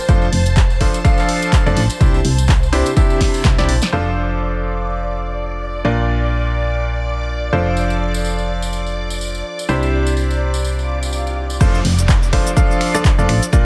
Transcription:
Already playing: string machine C5 A5
0.09 fm bass F1, grand piano F3 D4 F4 A4 C5, kick, closed hi-hat, tambourine
0.22 tambourine
0.33 fm bass F1, open hi-hat
0.46 closed hi-hat, tambourine
0.57 kick, clap, closed hi-hat, tambourine
0.70 tambourine
0.81 grand piano F3 D4 F4 A4 C5, kick, open hi-hat
0.94 closed hi-hat, tambourine
1.05 grand piano F3 D4 F4 A4 F5, kick, closed hi-hat, tambourine
1.18 clap, tambourine
1.29 open hi-hat
1.42 closed hi-hat, tambourine
1.53 kick, clap, closed hi-hat, tambourine
1.66 fm bass F1, grand piano F3 D4 F4 A4 D5, tambourine
1.77 fm bass A1, open hi-hat
1.90 closed hi-hat, tambourine
2.01 fm bass C2, grand piano C3 D4 E4 G4 C5, kick, closed hi-hat, tambourine
2.14 tambourine
2.25 fm bass C2, open hi-hat
2.38 closed hi-hat, tambourine
2.49 kick, clap, closed hi-hat, tambourine
2.63 tambourine
2.73 grand piano C3 D4 E4 G4 C5, open hi-hat
2.86 closed hi-hat, tambourine
2.96 grand piano C3 D4 E4 G4 E5, kick, closed hi-hat, tambourine
3.10 tambourine
3.21 kick, snare, open hi-hat
3.34 open hi-hat, tambourine
3.44 fm bass C2, kick, snare, clap, closed hi-hat, tambourine
3.58 grand piano C3 D4 E4 G4 D5, snare, tambourine
3.69 fm bass A#1, open hi-hat
3.82 snare, closed hi-hat, tambourine
3.93 fm bass F1, grand piano F3 D4 F4 A4 C5, string machine D5 D6
5.85 fm bass A#1, grand piano A#2 D4 F4 A#4 D5
7.53 fm bass F1, grand piano F3 D4 F4 A4 C5
7.77 tambourine
7.90 tambourine
8.14 tambourine
8.25 tambourine
8.39 tambourine
8.62 tambourine
8.73 tambourine
8.86 tambourine
9.10 tambourine
9.21 tambourine
9.35 tambourine
9.59 tambourine
9.69 fm bass C2, grand piano C3 D4 E4 G4 C5, tambourine
9.83 tambourine
10.07 tambourine
10.17 tambourine
10.30 tambourine
10.54 tambourine
10.65 tambourine, swell
10.79 tambourine
11.03 tambourine
11.13 tambourine
11.27 tambourine
11.50 tambourine
11.61 fm bass F1, grand piano F3 D4 F4 A4 C5, string machine D5 D6, kick, closed hi-hat, downlifter, cabasa
11.75 cabasa
11.85 fm bass F1, open hi-hat
11.99 closed hi-hat, cabasa
12.09 kick, clap, closed hi-hat, cabasa
12.23 cabasa
12.33 grand piano F3 D4 F4 A4 C5, finger snap, kick, open hi-hat
12.47 closed hi-hat, cabasa
12.57 grand piano F3 D4 F4 A4 F5, kick, closed hi-hat, cabasa
12.71 cabasa
12.81 finger snap, open hi-hat
12.94 grand piano F3 D4 F4 A4 D5, closed hi-hat, cabasa
13.05 kick, clap, closed hi-hat, cabasa
13.18 fm bass F1, grand piano F3 D4 F4 A4 D5, cabasa
13.29 fm bass A1, finger snap, open hi-hat
13.43 closed hi-hat, cabasa
13.53 fm bass A#1, grand piano A#2 D4 F4 A#4 D5, kick, closed hi-hat, cabasa

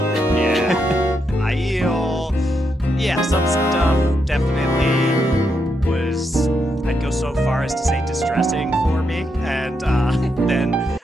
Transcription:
Already playing: upright bass G#2, steel-string acoustic guitar F3 G#3 D#4 G4, saxophone section G#3 D#4 G4 C5
0.12 trombone section F#3 A#3 D#4, saxophone section C#4 F#4 A#4 D#5
0.29 upright bass D#2, steel-string acoustic guitar D#3 F#3 C#4 F4, grand piano F#3 A#3 C#4 D#4 F4
0.62 trombone section A#3 C#4 F#4, saxophone section C#4 F#4 A#4 F5
0.79 upright bass C#2, steel-string acoustic guitar D#3 F#3 C#4 F4
1.29 upright bass G#1, steel-string acoustic guitar G#3 C4 F#4 A4
1.80 upright bass A1, grand piano F#3 A3 C4 D#4 F#4, steel-string acoustic guitar G#3 C4 F#4 A4
2.29 upright bass C#2, steel-string acoustic guitar C#3 F3 C4
2.34 steel-string acoustic guitar D#4
2.80 upright bass C2, steel-string acoustic guitar C#3 F3 C4
2.85 steel-string acoustic guitar D#4
3.15 trombone section C3 F3 G#3, saxophone section F3 C4 D#4 G#4, grand piano F3 C4 C#4 D#4 G#4, muted upright bass stroke
3.29 upright bass D#2, steel-string acoustic guitar C#3 F3, trombone section F3 G#3 C4, saxophone section G#3 D#4 F4 C5
3.34 steel-string acoustic guitar C4 D#4
3.81 upright bass C#2, steel-string acoustic guitar C#3 F3 C4 D#4, grand piano F3 C4 C#4 D#4 G4
4.31 upright bass C2, trombone section G2 A#2 E3, steel-string acoustic guitar C3 G3 A#3, saxophone section G3 A#3 C4 E4
4.35 steel-string acoustic guitar E4
4.82 upright bass C3, steel-string acoustic guitar C3 G3 A#3 E4
5.17 grand piano G3 A#3 C4 E4 G4
5.32 upright bass G2, steel-string acoustic guitar C3 G3 A#3 E4
5.49 upright bass E2
5.66 upright bass C2
5.82 upright bass E2, steel-string acoustic guitar C3 G3 A#3 E4
6.32 upright bass C2, steel-string acoustic guitar C3 D#3 A#3 D4, trombone section C3 C4 D4 A#4, grand piano D#3 A#3 D4
6.83 upright bass A#1, steel-string acoustic guitar C3 D#3 A#3 D4
7.35 upright bass C2, steel-string acoustic guitar C3 D#3 A#3 D4, grand piano D#5
7.69 grand piano F5, muted upright bass stroke
7.85 upright bass D#2, steel-string acoustic guitar C3 D#3 A#3 D4, grand piano G5
8.22 grand piano F5
8.35 upright bass D2, steel-string acoustic guitar D3 F#3 C4, trombone section D3 F#4, grand piano F#3 C4 D#4
8.39 steel-string acoustic guitar D#4, grand piano F#5
8.52 upright bass C2
8.68 upright bass A1
8.72 grand piano A5
8.85 upright bass D#2, steel-string acoustic guitar D3 F#3 C4 D#4
9.35 upright bass D2, steel-string acoustic guitar D3 F#3 C4
9.39 steel-string acoustic guitar D#4
9.86 upright bass C2, steel-string acoustic guitar D3 F#3 C4 D#4
10.36 upright bass A#1, steel-string acoustic guitar G2 F3, trombone section F3 A#3 G4, grand piano F3 A#3 D4
10.40 steel-string acoustic guitar A#3 D4
10.73 grand piano G5
10.86 upright bass D2, steel-string acoustic guitar G2 F3
10.90 steel-string acoustic guitar A#3 D4

